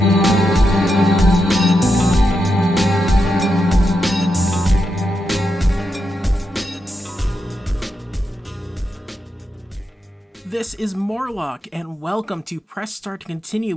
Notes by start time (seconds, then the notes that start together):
Already playing: F3 G3 E4 G5 A5
0.29 A3
0.99 G3
1.83 B3
7.09 B5
7.79 D6
8.83 G3